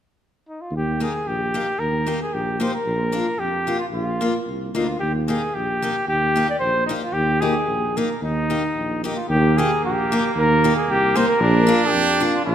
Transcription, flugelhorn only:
0, 0, Header, 1, 2, 480
1, 0, Start_track
1, 0, Key_signature, -3, "major"
1, 0, Tempo, 536673
1, 640, Time_signature, 2, 2, 24, 8
1, 8798, Tempo, 525855
1, 11266, End_track
2, 0, Start_track
2, 0, Title_t, "Flugelhorn"
2, 0, Program_c, 0, 56
2, 436, Note_on_c, 0, 63, 45
2, 545, Note_on_c, 0, 65, 52
2, 558, Note_off_c, 0, 63, 0
2, 651, Note_off_c, 0, 65, 0
2, 683, Note_on_c, 0, 67, 68
2, 900, Note_off_c, 0, 67, 0
2, 919, Note_on_c, 0, 68, 71
2, 1137, Note_on_c, 0, 67, 83
2, 1150, Note_off_c, 0, 68, 0
2, 1603, Note_on_c, 0, 70, 82
2, 1616, Note_off_c, 0, 67, 0
2, 1970, Note_off_c, 0, 70, 0
2, 1985, Note_on_c, 0, 68, 66
2, 2087, Note_on_c, 0, 67, 72
2, 2100, Note_off_c, 0, 68, 0
2, 2335, Note_off_c, 0, 67, 0
2, 2340, Note_on_c, 0, 72, 63
2, 2445, Note_off_c, 0, 72, 0
2, 2451, Note_on_c, 0, 70, 79
2, 3033, Note_on_c, 0, 67, 85
2, 3046, Note_off_c, 0, 70, 0
2, 3391, Note_off_c, 0, 67, 0
2, 3397, Note_on_c, 0, 65, 60
2, 3450, Note_off_c, 0, 65, 0
2, 3513, Note_on_c, 0, 65, 74
2, 3961, Note_off_c, 0, 65, 0
2, 4253, Note_on_c, 0, 63, 50
2, 4360, Note_on_c, 0, 65, 52
2, 4373, Note_off_c, 0, 63, 0
2, 4460, Note_off_c, 0, 65, 0
2, 4465, Note_on_c, 0, 67, 76
2, 4583, Note_off_c, 0, 67, 0
2, 4722, Note_on_c, 0, 68, 72
2, 4957, Note_on_c, 0, 67, 82
2, 4971, Note_off_c, 0, 68, 0
2, 5431, Note_off_c, 0, 67, 0
2, 5437, Note_on_c, 0, 67, 96
2, 5776, Note_off_c, 0, 67, 0
2, 5808, Note_on_c, 0, 74, 70
2, 5858, Note_off_c, 0, 74, 0
2, 5900, Note_on_c, 0, 72, 94
2, 6132, Note_off_c, 0, 72, 0
2, 6137, Note_on_c, 0, 63, 53
2, 6195, Note_off_c, 0, 63, 0
2, 6277, Note_on_c, 0, 65, 79
2, 6374, Note_on_c, 0, 67, 94
2, 6387, Note_off_c, 0, 65, 0
2, 6623, Note_on_c, 0, 68, 76
2, 6636, Note_off_c, 0, 67, 0
2, 7128, Note_on_c, 0, 70, 56
2, 7142, Note_off_c, 0, 68, 0
2, 7354, Note_off_c, 0, 70, 0
2, 7363, Note_on_c, 0, 63, 81
2, 8057, Note_off_c, 0, 63, 0
2, 8082, Note_on_c, 0, 63, 48
2, 8185, Note_off_c, 0, 63, 0
2, 8190, Note_on_c, 0, 65, 58
2, 8304, Note_off_c, 0, 65, 0
2, 8309, Note_on_c, 0, 67, 86
2, 8562, Note_on_c, 0, 68, 80
2, 8575, Note_off_c, 0, 67, 0
2, 8794, Note_off_c, 0, 68, 0
2, 8809, Note_on_c, 0, 67, 74
2, 9253, Note_off_c, 0, 67, 0
2, 9296, Note_on_c, 0, 70, 102
2, 9628, Note_off_c, 0, 70, 0
2, 9640, Note_on_c, 0, 68, 81
2, 9772, Note_on_c, 0, 67, 103
2, 9786, Note_off_c, 0, 68, 0
2, 10007, Note_on_c, 0, 72, 76
2, 10021, Note_off_c, 0, 67, 0
2, 10112, Note_off_c, 0, 72, 0
2, 10117, Note_on_c, 0, 70, 95
2, 10649, Note_on_c, 0, 68, 70
2, 10663, Note_off_c, 0, 70, 0
2, 10689, Note_on_c, 0, 67, 87
2, 10702, Note_off_c, 0, 68, 0
2, 10972, Note_off_c, 0, 67, 0
2, 11086, Note_on_c, 0, 65, 73
2, 11180, Note_off_c, 0, 65, 0
2, 11186, Note_on_c, 0, 65, 87
2, 11266, Note_off_c, 0, 65, 0
2, 11266, End_track
0, 0, End_of_file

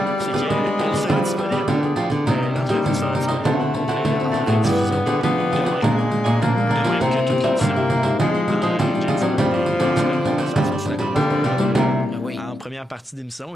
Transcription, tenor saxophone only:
0, 0, Header, 1, 2, 480
1, 0, Start_track
1, 0, Key_signature, -3, "minor"
1, 0, Tempo, 592885
1, 1835, Time_signature, 4, 2, 24, 8
1, 10734, End_track
2, 0, Start_track
2, 0, Title_t, "Tenor saxophone"
2, 0, Program_c, 0, 66
2, 0, Note_on_c, 0, 55, 115
2, 390, Note_on_c, 0, 56, 107
2, 402, Note_off_c, 0, 55, 0
2, 870, Note_on_c, 0, 53, 94
2, 882, Note_off_c, 0, 56, 0
2, 1109, Note_off_c, 0, 53, 0
2, 1113, Note_on_c, 0, 55, 93
2, 1562, Note_off_c, 0, 55, 0
2, 1831, Note_on_c, 0, 55, 106
2, 2761, Note_off_c, 0, 55, 0
2, 2792, Note_on_c, 0, 57, 99
2, 3765, Note_on_c, 0, 59, 116
2, 3777, Note_off_c, 0, 57, 0
2, 4232, Note_off_c, 0, 59, 0
2, 4237, Note_on_c, 0, 59, 106
2, 4724, Note_on_c, 0, 56, 100
2, 4736, Note_off_c, 0, 59, 0
2, 5196, Note_on_c, 0, 58, 108
2, 5208, Note_off_c, 0, 56, 0
2, 5681, Note_on_c, 0, 60, 116
2, 5693, Note_off_c, 0, 58, 0
2, 6154, Note_on_c, 0, 58, 104
2, 6166, Note_off_c, 0, 60, 0
2, 6629, Note_off_c, 0, 58, 0
2, 6634, Note_on_c, 0, 56, 108
2, 7082, Note_off_c, 0, 56, 0
2, 7116, Note_on_c, 0, 55, 89
2, 7600, Note_on_c, 0, 53, 114
2, 7612, Note_off_c, 0, 55, 0
2, 8818, Note_off_c, 0, 53, 0
2, 9025, Note_on_c, 0, 55, 118
2, 9476, Note_off_c, 0, 55, 0
2, 9502, Note_on_c, 0, 55, 83
2, 9730, Note_off_c, 0, 55, 0
2, 10734, End_track
0, 0, End_of_file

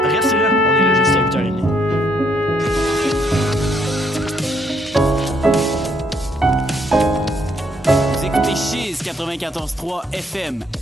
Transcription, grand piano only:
0, 0, Header, 1, 2, 480
1, 0, Start_track
1, 0, Key_signature, 4, "minor"
1, 0, Tempo, 1113173
1, 703, Time_signature, 6, 3, 24, 8
1, 2142, Tempo, 980392
1, 3102, Tempo, 938967
1, 4082, End_track
2, 0, Start_track
2, 0, Title_t, "Grand piano"
2, 0, Program_c, 0, 0
2, 0, Control_c, 0, 64, 127
2, 0, Note_on_c, 0, 30, 54
2, 0, Note_on_c, 0, 54, 38
2, 0, Note_on_c, 0, 57, 44
2, 0, Note_on_c, 0, 61, 38
2, 0, Note_on_c, 0, 66, 43
2, 0, Note_on_c, 0, 69, 43
2, 55, Note_off_c, 0, 69, 0
2, 101, Note_off_c, 0, 61, 0
2, 101, Note_on_c, 0, 61, 42
2, 173, Note_off_c, 0, 66, 0
2, 221, Note_off_c, 0, 57, 0
2, 221, Note_on_c, 0, 57, 37
2, 292, Note_off_c, 0, 61, 0
2, 341, Note_off_c, 0, 54, 0
2, 341, Note_on_c, 0, 54, 33
2, 413, Note_off_c, 0, 57, 0
2, 460, Note_on_c, 0, 37, 37
2, 533, Note_off_c, 0, 54, 0
2, 583, Note_on_c, 0, 54, 33
2, 654, Note_off_c, 0, 37, 0
2, 688, Note_off_c, 0, 30, 0
2, 701, Note_on_c, 0, 32, 42
2, 704, Note_off_c, 0, 54, 0
2, 710, Control_c, 0, 64, 0
2, 808, Control_c, 0, 64, 127
2, 824, Note_on_c, 0, 52, 33
2, 945, Note_on_c, 0, 61, 33
2, 1020, Note_off_c, 0, 52, 0
2, 1070, Note_on_c, 0, 52, 31
2, 1141, Note_off_c, 0, 61, 0
2, 1191, Note_on_c, 0, 64, 34
2, 1264, Note_off_c, 0, 52, 0
2, 1312, Note_on_c, 0, 61, 32
2, 1384, Note_off_c, 0, 64, 0
2, 1414, Note_off_c, 0, 32, 0
2, 1428, Note_on_c, 0, 32, 44
2, 1432, Note_off_c, 0, 61, 0
2, 1441, Control_c, 0, 64, 0
2, 1536, Control_c, 0, 64, 127
2, 1546, Note_on_c, 0, 51, 35
2, 1667, Note_on_c, 0, 60, 34
2, 1741, Note_off_c, 0, 51, 0
2, 1789, Note_on_c, 0, 63, 32
2, 1863, Note_off_c, 0, 60, 0
2, 1909, Note_on_c, 0, 60, 37
2, 1984, Note_off_c, 0, 63, 0
2, 2024, Note_on_c, 0, 63, 36
2, 2097, Note_off_c, 0, 60, 0
2, 2123, Note_off_c, 0, 32, 0
2, 2132, Note_on_c, 0, 73, 69
2, 2136, Note_on_c, 0, 37, 51
2, 2137, Note_on_c, 0, 64, 53
2, 2138, Note_off_c, 0, 63, 0
2, 2138, Note_on_c, 0, 68, 55
2, 2151, Control_c, 0, 64, 0
2, 2229, Control_c, 0, 64, 127
2, 2364, Note_off_c, 0, 64, 0
2, 2364, Note_off_c, 0, 68, 0
2, 2371, Note_off_c, 0, 73, 0
2, 2371, Note_on_c, 0, 76, 71
2, 2373, Note_off_c, 0, 37, 0
2, 2375, Note_on_c, 0, 52, 39
2, 2377, Note_on_c, 0, 68, 55
2, 2378, Note_on_c, 0, 56, 40
2, 2379, Note_on_c, 0, 73, 52
2, 2381, Note_on_c, 0, 61, 45
2, 2839, Note_off_c, 0, 52, 0
2, 2840, Note_off_c, 0, 68, 0
2, 2841, Note_off_c, 0, 56, 0
2, 2841, Note_off_c, 0, 73, 0
2, 2842, Note_off_c, 0, 61, 0
2, 2852, Note_on_c, 0, 78, 81
2, 2856, Note_off_c, 0, 76, 0
2, 2857, Note_on_c, 0, 36, 53
2, 2872, Control_c, 0, 64, 0
2, 2967, Control_c, 0, 64, 127
2, 3093, Note_off_c, 0, 36, 0
2, 3095, Note_on_c, 0, 80, 76
2, 3097, Note_off_c, 0, 78, 0
2, 3101, Note_on_c, 0, 51, 38
2, 3101, Note_on_c, 0, 56, 38
2, 3101, Note_on_c, 0, 72, 60
2, 3101, Note_on_c, 0, 75, 53
2, 3103, Note_on_c, 0, 63, 43
2, 3568, Note_off_c, 0, 51, 0
2, 3568, Note_off_c, 0, 72, 0
2, 3568, Note_off_c, 0, 75, 0
2, 3569, Note_off_c, 0, 56, 0
2, 3569, Note_off_c, 0, 63, 0
2, 3583, Note_on_c, 0, 76, 80
2, 3586, Note_off_c, 0, 80, 0
2, 3589, Note_on_c, 0, 37, 54
2, 3589, Note_on_c, 0, 68, 61
2, 3589, Note_on_c, 0, 73, 57
2, 3599, Control_c, 0, 64, 0
2, 3691, Control_c, 0, 64, 127
2, 3811, Note_off_c, 0, 68, 0
2, 3811, Note_off_c, 0, 73, 0
2, 3820, Note_off_c, 0, 37, 0
2, 3822, Note_on_c, 0, 78, 81
2, 3824, Note_off_c, 0, 76, 0
2, 3826, Note_on_c, 0, 49, 36
2, 3830, Note_on_c, 0, 56, 39
2, 3830, Note_on_c, 0, 64, 39
2, 4082, Note_off_c, 0, 49, 0
2, 4082, Note_off_c, 0, 56, 0
2, 4082, Note_off_c, 0, 64, 0
2, 4082, Note_off_c, 0, 78, 0
2, 4082, End_track
0, 0, End_of_file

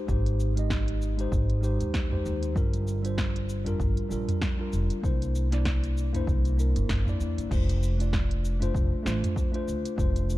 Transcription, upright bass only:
0, 0, Header, 1, 2, 480
1, 0, Start_track
1, 0, Tempo, 618557
1, 68, Time_signature, 4, 2, 24, 8
1, 8050, End_track
2, 0, Start_track
2, 0, Title_t, "Upright bass"
2, 0, Program_c, 0, 32
2, 66, Note_on_c, 0, 32, 96
2, 1000, Note_off_c, 0, 32, 0
2, 1023, Note_on_c, 0, 32, 91
2, 1367, Note_off_c, 0, 32, 0
2, 1405, Note_on_c, 0, 39, 76
2, 1720, Note_off_c, 0, 39, 0
2, 1752, Note_on_c, 0, 39, 94
2, 1956, Note_off_c, 0, 39, 0
2, 1983, Note_on_c, 0, 31, 100
2, 2918, Note_off_c, 0, 31, 0
2, 2947, Note_on_c, 0, 31, 84
2, 3062, Note_off_c, 0, 31, 0
2, 3187, Note_on_c, 0, 34, 81
2, 3303, Note_off_c, 0, 34, 0
2, 3671, Note_on_c, 0, 29, 78
2, 3784, Note_off_c, 0, 29, 0
2, 3907, Note_on_c, 0, 36, 92
2, 4840, Note_off_c, 0, 36, 0
2, 4869, Note_on_c, 0, 36, 91
2, 5210, Note_off_c, 0, 36, 0
2, 5246, Note_on_c, 0, 31, 82
2, 5344, Note_off_c, 0, 31, 0
2, 5348, Note_on_c, 0, 31, 85
2, 5463, Note_off_c, 0, 31, 0
2, 5587, Note_on_c, 0, 40, 85
2, 5703, Note_off_c, 0, 40, 0
2, 5725, Note_on_c, 0, 31, 76
2, 5810, Note_off_c, 0, 31, 0
2, 5828, Note_on_c, 0, 29, 95
2, 6761, Note_off_c, 0, 29, 0
2, 6788, Note_on_c, 0, 29, 87
2, 6903, Note_off_c, 0, 29, 0
2, 7027, Note_on_c, 0, 33, 90
2, 7142, Note_off_c, 0, 33, 0
2, 7510, Note_on_c, 0, 38, 74
2, 7624, Note_off_c, 0, 38, 0
2, 7744, Note_on_c, 0, 29, 92
2, 8050, Note_off_c, 0, 29, 0
2, 8050, End_track
0, 0, End_of_file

